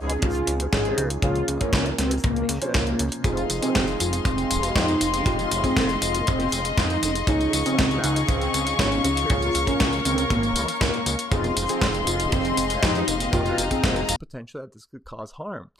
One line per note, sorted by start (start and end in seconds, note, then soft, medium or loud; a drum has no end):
0.00 0.17 C#2 medium
0.00 0.70 F3 medium
0.00 0.70 C#4 medium
0.00 0.70 D#4 medium
0.00 0.13 G#4 medium
0.00 0.70 G#4 loud
0.10 closed hi-hat soft
0.22 0.43 C#2 medium
0.22 0.54 F4 loud
0.22 kick loud
0.22 closed hi-hat medium
0.35 closed hi-hat soft
0.47 0.68 C#2 medium
0.47 closed hi-hat medium
0.60 closed hi-hat medium
0.73 0.93 G#1 loud
0.73 1.20 F3 medium
0.73 1.20 C#4 medium
0.73 1.20 D#4 medium
0.73 1.20 F4 medium
0.73 1.04 G#4 medium
0.73 kick loud
0.73 snare loud
0.73 closed hi-hat soft
0.85 closed hi-hat soft
0.98 1.18 C#2 medium
0.98 closed hi-hat medium
1.10 closed hi-hat medium
1.22 1.43 C#2 medium
1.22 1.58 F3 medium
1.22 1.58 A#3 medium
1.22 1.58 C#4 medium
1.22 1.47 F4 loud
1.22 1.58 G#4 medium
1.22 kick loud
1.22 closed hi-hat medium
1.36 closed hi-hat soft
1.48 1.58 C#2 medium
1.48 closed hi-hat medium
1.61 2.59 F3 medium
1.61 2.59 A#3 medium
1.61 1.84 C#4 medium
1.61 2.59 C#4 medium
1.61 2.59 A#4 medium
1.61 kick medium
1.61 closed hi-hat medium
1.73 1.93 C#2 medium
1.73 kick loud
1.73 snare loud
1.73 closed hi-hat medium
1.86 closed hi-hat soft
1.98 2.19 C#2 medium
1.98 2.14 C4 medium
1.98 snare medium
1.98 closed hi-hat loud
2.11 closed hi-hat medium
2.24 2.44 C#2 medium
2.24 2.55 A#3 loud
2.24 kick loud
2.24 closed hi-hat medium
2.36 closed hi-hat soft
2.49 2.59 C#2 loud
2.49 closed hi-hat medium
2.62 3.22 F3 medium
2.62 3.22 A#3 medium
2.62 3.22 C#4 medium
2.62 3.22 C5 medium
2.62 closed hi-hat medium
2.74 2.95 C#2 medium
2.74 3.06 A#3 loud
2.74 kick loud
2.74 snare loud
2.74 closed hi-hat medium
2.87 closed hi-hat soft
2.99 3.10 C#2 medium
2.99 closed hi-hat loud
3.12 closed hi-hat medium
3.24 3.45 F1 medium
3.24 3.59 F3 medium
3.24 7.24 G#3 medium
3.24 3.59 C4 medium
3.24 3.59 D#4 medium
3.24 3.48 F4 loud
3.24 3.59 G#4 medium
3.24 9.26 D#5 medium
3.24 7.24 F5 medium
3.24 7.24 C6 medium
3.24 kick loud
3.24 closed hi-hat medium
3.24 tambourine soft
3.37 closed hi-hat soft
3.37 tambourine soft
3.50 3.60 F1 medium
3.50 closed hi-hat medium
3.50 tambourine medium
3.62 4.73 F3 medium
3.62 3.86 C4 medium
3.62 4.73 C4 medium
3.62 4.73 D#4 medium
3.62 4.73 G#4 loud
3.62 closed hi-hat medium
3.62 tambourine soft
3.75 3.96 F1 medium
3.75 kick loud
3.75 snare loud
3.75 closed hi-hat medium
3.75 tambourine soft
3.88 closed hi-hat soft
3.88 tambourine soft
4.00 4.21 F1 medium
4.00 4.16 F4 medium
4.00 closed hi-hat medium
4.00 tambourine medium
4.13 closed hi-hat medium
4.13 tambourine soft
4.25 4.46 F1 medium
4.25 4.57 C4 medium
4.25 kick loud
4.25 closed hi-hat medium
4.25 tambourine soft
4.38 closed hi-hat soft
4.38 tambourine soft
4.51 4.71 F1 medium
4.51 closed hi-hat medium
4.51 tambourine medium
4.63 closed hi-hat medium
4.63 tambourine soft
4.76 4.96 F2 loud
4.76 5.23 F3 medium
4.76 5.23 C4 medium
4.76 5.07 D#4 loud
4.76 5.23 D#4 medium
4.76 5.23 G4 medium
4.76 kick loud
4.76 snare loud
4.76 closed hi-hat medium
4.76 tambourine soft
4.88 closed hi-hat soft
4.88 tambourine soft
5.01 5.21 F1 medium
5.01 closed hi-hat medium
5.01 tambourine medium
5.14 closed hi-hat medium
5.14 tambourine soft
5.26 5.46 F1 medium
5.26 5.61 F3 medium
5.26 5.61 C4 medium
5.26 5.61 D#4 medium
5.26 5.50 F4 loud
5.26 5.61 G4 medium
5.26 kick loud
5.26 closed hi-hat medium
5.26 tambourine soft
5.39 closed hi-hat soft
5.39 tambourine soft
5.51 5.62 F1 medium
5.51 closed hi-hat medium
5.51 tambourine medium
5.64 7.25 F3 medium
5.64 5.88 C4 medium
5.64 7.25 C4 medium
5.64 7.25 D#4 medium
5.64 7.25 G#4 medium
5.64 kick medium
5.64 closed hi-hat medium
5.64 tambourine soft
5.77 5.97 F1 medium
5.77 kick loud
5.77 snare loud
5.77 closed hi-hat medium
5.77 tambourine soft
5.89 closed hi-hat soft
5.89 tambourine soft
6.02 6.22 F1 medium
6.02 6.18 F4 medium
6.02 closed hi-hat medium
6.02 tambourine medium
6.15 closed hi-hat soft
6.15 tambourine soft
6.27 6.48 F1 medium
6.27 6.59 C4 loud
6.27 kick loud
6.27 closed hi-hat medium
6.27 tambourine soft
6.40 closed hi-hat soft
6.40 tambourine soft
6.52 6.73 F1 medium
6.52 closed hi-hat medium
6.52 tambourine medium
6.65 closed hi-hat soft
6.65 tambourine soft
6.78 6.98 F2 loud
6.78 7.09 D#4 medium
6.78 kick loud
6.78 snare loud
6.78 closed hi-hat soft
6.78 tambourine soft
6.90 closed hi-hat soft
6.90 tambourine soft
7.03 7.23 F1 medium
7.03 closed hi-hat medium
7.03 tambourine medium
7.15 closed hi-hat medium
7.15 tambourine soft
7.27 7.48 C#2 medium
7.27 7.63 F3 medium
7.27 7.63 C#4 medium
7.27 7.63 D#4 medium
7.27 7.52 D#4 loud
7.27 7.63 G#4 medium
7.27 9.28 G#4 medium
7.27 11.28 F5 medium
7.27 11.27 C#6 medium
7.27 kick loud
7.27 closed hi-hat soft
7.27 tambourine soft
7.41 closed hi-hat soft
7.41 tambourine soft
7.53 7.63 C#2 medium
7.53 closed hi-hat medium
7.53 tambourine medium
7.66 8.76 C#3 medium
7.66 8.76 F3 loud
7.66 7.89 C4 loud
7.66 8.76 D#4 medium
7.66 8.76 G#4 loud
7.66 closed hi-hat soft
7.66 tambourine soft
7.79 7.99 C#2 medium
7.79 kick loud
7.79 snare loud
7.79 closed hi-hat soft
7.79 tambourine soft
7.91 closed hi-hat soft
7.91 tambourine soft
8.04 8.24 C#2 medium
8.04 8.19 D#4 medium
8.04 closed hi-hat medium
8.04 tambourine medium
8.16 closed hi-hat soft
8.16 tambourine soft
8.29 8.49 C#2 medium
8.29 8.60 C4 loud
8.29 kick loud
8.29 closed hi-hat soft
8.29 tambourine soft
8.41 closed hi-hat soft
8.41 tambourine soft
8.54 8.74 C#2 medium
8.54 closed hi-hat medium
8.54 tambourine medium
8.67 closed hi-hat soft
8.67 tambourine soft
8.79 8.99 G#1 loud
8.79 9.27 F3 medium
8.79 9.11 C#4 medium
8.79 9.27 C#4 medium
8.79 9.27 D#4 medium
8.79 9.27 F4 medium
8.79 kick loud
8.79 snare loud
8.79 closed hi-hat soft
8.79 tambourine soft
8.92 closed hi-hat soft
8.92 tambourine soft
9.05 9.25 C#2 medium
9.05 closed hi-hat medium
9.05 tambourine medium
9.17 closed hi-hat soft
9.17 tambourine soft
9.30 9.50 C#2 loud
9.30 9.65 F3 medium
9.30 9.65 A#3 medium
9.30 9.65 C#4 medium
9.30 9.53 F4 loud
9.30 9.65 G#4 medium
9.30 11.29 A#4 medium
9.30 11.29 C#5 medium
9.30 kick loud
9.30 closed hi-hat soft
9.30 tambourine soft
9.42 closed hi-hat soft
9.42 tambourine soft
9.55 9.65 C#2 medium
9.55 closed hi-hat medium
9.55 tambourine medium
9.67 11.28 F3 medium
9.67 11.28 A#3 medium
9.67 9.91 C#4 loud
9.67 11.28 C#4 medium
9.67 11.28 A#4 medium
9.67 kick medium
9.67 closed hi-hat soft
9.67 tambourine soft
9.80 10.01 C#2 medium
9.80 kick loud
9.80 snare loud
9.80 closed hi-hat medium
9.80 tambourine soft
9.93 closed hi-hat soft
9.93 tambourine soft
10.05 10.26 C#2 medium
10.05 10.21 C4 medium
10.05 closed hi-hat medium
10.05 tambourine medium
10.18 closed hi-hat soft
10.18 tambourine soft
10.30 10.51 G#1 loud
10.30 10.62 A#3 loud
10.30 kick loud
10.30 closed hi-hat soft
10.30 tambourine soft
10.43 closed hi-hat soft
10.43 tambourine soft
10.56 10.66 C#2 medium
10.56 closed hi-hat medium
10.56 tambourine medium
10.68 closed hi-hat soft
10.68 tambourine soft
10.81 10.91 C#2 medium
10.81 11.12 A#3 loud
10.81 kick loud
10.81 snare loud
10.81 closed hi-hat soft
10.81 tambourine soft
10.94 closed hi-hat soft
10.94 tambourine soft
11.06 11.16 C#2 loud
11.06 closed hi-hat medium
11.06 tambourine medium
11.19 closed hi-hat soft
11.19 tambourine soft
11.31 11.52 F1 medium
11.31 11.66 F3 medium
11.31 14.16 G#3 medium
11.31 11.66 C4 medium
11.31 11.66 D#4 medium
11.31 11.55 F4 loud
11.31 11.66 G#4 medium
11.31 14.16 D#5 medium
11.31 14.16 F5 medium
11.31 13.31 C6 medium
11.31 kick loud
11.31 closed hi-hat medium
11.31 tambourine soft
11.44 closed hi-hat soft
11.44 tambourine soft
11.57 11.67 F1 medium
11.57 closed hi-hat medium
11.57 tambourine medium
11.69 12.80 F3 medium
11.69 12.80 C4 medium
11.69 11.93 C4 medium
11.69 12.80 D#4 medium
11.69 12.80 G#4 loud
11.69 closed hi-hat medium
11.69 tambourine soft
11.81 12.02 F1 medium
11.81 kick loud
11.81 snare loud
11.81 closed hi-hat medium
11.81 tambourine soft
11.94 closed hi-hat soft
11.94 tambourine soft
12.07 12.27 F1 medium
12.07 12.23 F4 medium
12.07 closed hi-hat medium
12.07 tambourine medium
12.20 closed hi-hat soft
12.20 tambourine soft
12.32 12.53 F1 medium
12.32 12.64 C4 loud
12.32 kick loud
12.32 closed hi-hat soft
12.32 tambourine soft
12.45 closed hi-hat soft
12.45 tambourine soft
12.57 12.78 F1 medium
12.57 closed hi-hat medium
12.57 tambourine medium
12.70 closed hi-hat soft
12.70 tambourine soft
12.83 13.03 F2 loud
12.83 13.30 F3 medium
12.83 13.30 C4 medium
12.83 13.30 D#4 medium
12.83 13.14 D#4 loud
12.83 13.30 G4 medium
12.83 kick loud
12.83 snare loud
12.83 closed hi-hat soft
12.83 tambourine soft
12.95 closed hi-hat soft
12.95 tambourine soft
13.08 13.28 F1 medium
13.08 closed hi-hat medium
13.08 tambourine medium
13.20 closed hi-hat soft
13.20 tambourine soft
13.33 13.53 F1 loud
13.33 13.68 F3 medium
13.33 13.68 C4 medium
13.33 13.68 D#4 medium
13.33 13.57 F4 loud
13.33 13.68 G4 medium
13.33 14.16 A#5 medium
13.33 kick loud
13.33 closed hi-hat medium
13.33 tambourine soft
13.46 closed hi-hat soft
13.46 tambourine soft
13.58 13.68 F1 medium
13.58 closed hi-hat medium
13.58 tambourine medium
13.71 14.16 F3 medium
13.71 14.16 C4 medium
13.71 13.95 C4 medium
13.71 14.16 D#4 medium
13.71 14.16 G#4 medium
13.71 kick medium
13.71 closed hi-hat medium
13.71 tambourine soft
13.84 14.04 F1 medium
13.84 kick loud
13.84 snare loud
13.84 closed hi-hat soft
13.84 tambourine soft
13.96 closed hi-hat soft
13.96 tambourine soft
14.09 14.16 F1 medium
14.09 14.16 F4 medium
14.09 closed hi-hat medium
14.09 tambourine medium